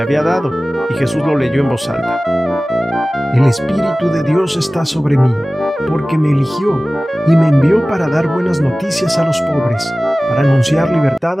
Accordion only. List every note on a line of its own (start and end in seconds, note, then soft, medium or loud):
0.30 0.40 A3 medium
0.30 0.41 C#4 medium
0.30 0.41 E4 medium
0.75 0.84 A3 medium
0.75 0.85 C#4 medium
0.75 0.85 G4 medium
1.20 1.29 A3 medium
1.20 1.29 C#4 medium
1.20 1.29 E4 medium
1.60 1.71 A3 medium
1.60 1.72 C#4 medium
1.60 1.72 G4 medium
2.05 2.16 A#3 medium
2.05 2.16 D4 medium
2.05 2.16 F4 medium
2.48 2.59 A#3 medium
2.48 2.59 D4 medium
2.48 2.60 E4 medium
2.93 3.04 A#3 medium
2.93 3.04 D4 medium
2.93 3.04 F4 medium
3.38 3.48 A#3 medium
3.38 3.49 D4 medium
3.38 3.49 F4 medium
3.82 3.93 A3 medium
3.82 3.93 D4 soft
3.82 3.93 F4 medium
4.28 4.38 A3 medium
4.28 4.38 D4 soft
4.28 4.38 F4 medium
4.72 4.82 A#3 medium
4.72 4.82 D4 soft
4.72 4.82 G4 medium
5.14 5.25 A#3 medium
5.14 5.25 D4 medium
5.14 5.26 G4 medium
5.58 5.69 A#3 medium
5.58 5.69 D4 medium
5.58 5.69 G4 medium
6.02 6.13 A#3 medium
6.02 6.13 D4 medium
6.02 6.13 F4 medium
6.47 6.58 A#3 medium
6.47 6.58 D4 medium
6.47 6.58 F4 medium
6.92 7.03 A#3 medium
6.92 7.02 D4 medium
6.92 7.03 G4 medium
7.37 7.47 A3 medium
7.37 7.47 C#4 medium
7.37 7.47 E4 medium
7.80 7.91 A3 medium
7.80 7.91 C#4 medium
7.80 7.91 G4 medium
8.25 8.35 A3 medium
8.25 8.35 C#4 medium
8.25 8.35 E4 medium
8.69 8.79 A3 medium
8.69 8.79 C#4 soft
8.69 8.80 E4 medium
9.13 9.24 A#3 medium
9.13 9.24 D4 medium
9.13 9.24 F4 medium
9.58 9.68 A#3 medium
9.58 9.68 D4 medium
9.58 9.68 F4 medium
10.02 10.13 A#3 medium
10.02 10.13 D4 medium
10.02 10.13 G4 medium
10.45 10.56 A#3 medium
10.45 10.57 D4 soft
10.45 10.57 G4 medium
10.90 11.01 A3 medium
10.90 11.02 D4 soft
10.90 11.02 F4 medium